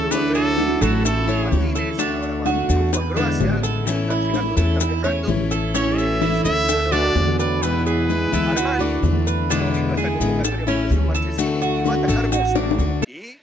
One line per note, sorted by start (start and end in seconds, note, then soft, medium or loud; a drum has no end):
0.00 0.75 D2 medium
0.00 0.10 A3 medium
0.00 0.10 C#4 medium
0.00 0.11 E4 medium
0.00 0.13 A4 loud
0.00 0.33 A4 medium
0.10 0.57 D3 medium
0.10 0.56 F#3 medium
0.10 0.57 A3 medium
0.10 0.34 D4 medium
0.10 0.57 D4 medium
0.10 0.58 E4 medium
0.10 0.34 B4 medium
0.10 high bongo medium
0.10 maracas medium
0.35 0.78 D4 medium
0.35 0.80 F#4 medium
0.35 0.84 A4 loud
0.35 maracas soft
0.57 0.80 F#3 medium
0.57 0.81 A3 medium
0.57 0.81 D4 medium
0.57 0.80 E4 medium
0.57 high bongo medium
0.57 maracas soft
0.81 1.48 A1 medium
0.81 1.04 F#3 medium
0.81 1.05 A3 medium
0.81 1.04 A3 medium
0.81 1.04 D4 medium
0.81 1.04 E4 medium
0.81 1.05 F#4 medium
0.81 1.04 A4 medium
0.81 high bongo soft
0.81 maracas medium
1.04 1.72 C#4 medium
1.04 1.28 E4 medium
1.04 1.72 A4 medium
1.04 muted steel-string acoustic guitar stroke medium
1.04 high bongo medium
1.04 maracas medium
1.28 1.51 A3 medium
1.28 1.51 C#4 medium
1.28 1.51 E4 medium
1.28 1.74 C#5 medium
1.28 high bongo soft
1.28 maracas soft
1.51 2.63 D2 medium
1.51 1.98 E3 medium
1.51 1.97 A3 medium
1.51 1.98 C#4 medium
1.51 1.99 E4 medium
1.51 high bongo soft
1.51 low bongo medium
1.51 maracas soft
1.75 1.98 A4 medium
1.75 high bongo soft
1.75 maracas medium
1.98 2.44 D3 medium
1.98 2.45 A3 medium
1.98 2.45 D4 medium
1.98 2.45 F#4 medium
1.98 high bongo medium
1.98 maracas medium
2.23 maracas soft
2.45 2.68 D3 soft
2.45 2.68 A3 medium
2.45 2.69 D4 soft
2.45 2.91 F#4 medium
2.45 2.68 F#4 medium
2.45 high bongo medium
2.45 maracas soft
2.69 3.36 E2 medium
2.69 2.92 A3 medium
2.69 2.92 D4 medium
2.69 2.92 F#4 medium
2.69 high bongo soft
2.69 maracas medium
2.92 3.16 B4 medium
2.92 muted steel-string acoustic guitar stroke medium
2.92 high bongo medium
2.92 maracas medium
3.16 3.39 D3 medium
3.16 3.39 G#3 medium
3.16 3.39 B3 medium
3.16 3.62 D4 medium
3.16 3.39 E4 medium
3.16 high bongo soft
3.16 maracas soft
3.39 4.51 A1 medium
3.39 3.86 G#3 medium
3.39 3.86 B3 medium
3.39 3.87 E4 medium
3.39 high bongo soft
3.39 low bongo medium
3.39 maracas soft
3.63 4.09 A4 medium
3.63 high bongo soft
3.63 maracas medium
3.87 4.32 E3 medium
3.87 4.33 A3 medium
3.87 4.33 C#4 medium
3.87 4.34 E4 medium
3.87 high bongo medium
3.87 maracas medium
4.10 4.56 E4 medium
4.10 maracas soft
4.34 4.56 E3 soft
4.34 4.57 A3 medium
4.34 4.57 C#4 medium
4.34 4.55 E4 medium
4.34 high bongo medium
4.34 maracas soft
4.57 5.23 E2 medium
4.57 4.80 A3 soft
4.57 4.80 C#4 medium
4.57 4.80 E4 medium
4.57 4.80 A4 medium
4.57 high bongo soft
4.57 maracas medium
4.80 5.03 E4 medium
4.80 muted steel-string acoustic guitar stroke medium
4.80 high bongo medium
4.80 maracas medium
5.04 5.27 A3 medium
5.04 5.27 C#4 medium
5.04 5.27 E4 medium
5.04 5.50 C#5 medium
5.04 high bongo soft
5.04 maracas soft
5.27 6.39 A1 medium
5.27 5.73 E3 medium
5.27 5.74 A3 medium
5.27 5.74 C#4 medium
5.27 5.74 E4 medium
5.27 high bongo soft
5.27 low bongo medium
5.27 maracas soft
5.51 5.74 A4 medium
5.51 high bongo soft
5.51 maracas medium
5.74 6.20 E3 medium
5.74 6.21 A3 medium
5.74 6.20 C#4 medium
5.74 6.21 C#4 medium
5.74 5.97 E4 medium
5.74 6.21 E4 medium
5.74 5.99 C#5 medium
5.74 high bongo medium
5.74 maracas medium
5.98 6.44 A4 medium
5.98 6.44 E5 loud
5.98 maracas soft
6.21 6.44 E3 medium
6.21 6.44 A3 soft
6.21 6.44 C#4 medium
6.21 6.67 E4 medium
6.21 6.43 E4 medium
6.21 high bongo medium
6.21 maracas soft
6.44 7.11 D2 medium
6.44 6.67 A3 medium
6.44 6.68 C#4 medium
6.44 6.67 E4 medium
6.44 6.89 A4 medium
6.44 6.94 E5 loud
6.44 high bongo soft
6.44 maracas medium
6.68 6.91 A4 medium
6.68 muted steel-string acoustic guitar stroke medium
6.68 high bongo medium
6.68 maracas medium
6.92 7.15 A3 medium
6.92 7.38 D4 medium
6.92 7.15 D4 medium
6.92 7.14 F#4 medium
6.92 7.39 F#4 medium
6.92 7.39 D5 loud
6.92 high bongo soft
6.92 maracas soft
7.15 8.26 E2 medium
7.15 7.61 D3 medium
7.15 7.62 A3 medium
7.15 high bongo soft
7.15 low bongo medium
7.15 maracas soft
7.39 7.61 F#4 medium
7.39 7.85 B4 medium
7.39 7.64 D5 medium
7.39 high bongo soft
7.39 maracas medium
7.62 8.08 B2 medium
7.62 8.08 E3 medium
7.62 8.08 G#3 medium
7.62 8.09 B3 medium
7.62 7.86 E4 medium
7.62 8.09 E4 medium
7.62 7.86 B4 medium
7.62 high bongo medium
7.62 maracas medium
7.86 9.23 E4 medium
7.86 8.32 G#4 medium
7.86 9.23 B4 medium
7.86 maracas soft
8.09 8.32 E3 medium
8.09 8.32 G#3 medium
8.09 8.32 B3 medium
8.09 8.31 E4 medium
8.09 high bongo medium
8.09 maracas soft
8.32 8.99 D2 medium
8.32 8.56 E3 medium
8.32 8.56 G#3 medium
8.32 8.56 B3 medium
8.32 8.55 E4 medium
8.32 8.56 A4 medium
8.32 high bongo soft
8.32 maracas medium
8.56 8.79 F#4 medium
8.56 muted steel-string acoustic guitar stroke medium
8.56 high bongo medium
8.56 maracas medium
8.79 9.02 A3 medium
8.79 9.03 D4 medium
8.79 9.02 F#4 medium
8.79 9.26 D5 medium
8.79 high bongo soft
8.79 maracas soft
9.03 10.14 E2 medium
9.03 9.49 D3 soft
9.03 9.49 A3 medium
9.03 9.50 D4 medium
9.03 9.50 F#4 medium
9.03 high bongo soft
9.03 low bongo medium
9.03 maracas soft
9.27 9.50 B4 medium
9.27 high bongo soft
9.27 maracas medium
9.50 9.96 B2 medium
9.50 9.95 D3 medium
9.50 9.96 G#3 medium
9.50 9.96 B3 medium
9.50 9.96 D4 medium
9.50 9.97 E4 medium
9.50 high bongo medium
9.50 maracas medium
9.74 maracas soft
9.96 10.19 D3 soft
9.96 10.20 G#3 soft
9.96 10.20 B3 medium
9.96 10.19 E4 medium
9.96 10.43 G#4 medium
9.96 high bongo medium
9.96 maracas soft
10.20 10.87 A1 medium
10.20 10.43 D3 medium
10.20 10.44 G#3 medium
10.20 10.43 B3 medium
10.20 10.43 E4 medium
10.20 high bongo soft
10.20 maracas medium
10.44 10.67 A4 medium
10.44 muted steel-string acoustic guitar stroke medium
10.44 high bongo medium
10.44 maracas medium
10.67 10.90 A3 medium
10.67 11.13 C#4 medium
10.67 10.90 C#4 medium
10.67 10.90 E4 medium
10.67 high bongo soft
10.67 maracas soft
10.90 12.02 D2 medium
10.90 11.37 E3 medium
10.90 11.37 A3 medium
10.90 11.38 C#4 medium
10.90 high bongo soft
10.90 low bongo medium
10.90 maracas soft
11.14 11.60 A4 medium
11.14 high bongo soft
11.14 maracas medium
11.38 11.83 D3 medium
11.38 11.84 A3 medium
11.38 11.85 D4 medium
11.38 11.85 F#4 medium
11.38 high bongo medium
11.38 maracas medium
11.62 12.07 F#4 medium
11.62 maracas soft
11.84 12.07 D3 soft
11.84 12.08 A3 soft
11.84 12.08 D4 medium
11.84 12.07 F#4 medium
11.84 high bongo medium
11.84 maracas soft
12.08 12.75 A1 medium
12.08 12.31 A3 medium
12.08 12.31 D4 medium
12.08 12.31 F#4 medium
12.08 12.31 A4 medium
12.08 high bongo soft
12.08 maracas medium
12.32 12.55 F#4 medium
12.32 muted steel-string acoustic guitar stroke medium
12.32 high bongo medium
12.32 maracas medium
12.55 12.78 A3 medium
12.55 12.78 D4 medium
12.55 12.78 F#4 medium
12.55 13.01 D5 medium
12.55 high bongo loud
12.55 maracas soft
12.71 high bongo loud
12.78 13.05 D2 medium
12.78 13.05 D3 soft
12.78 13.05 A3 medium
12.78 13.05 D4 medium
12.78 13.05 F#4 medium
12.78 maracas soft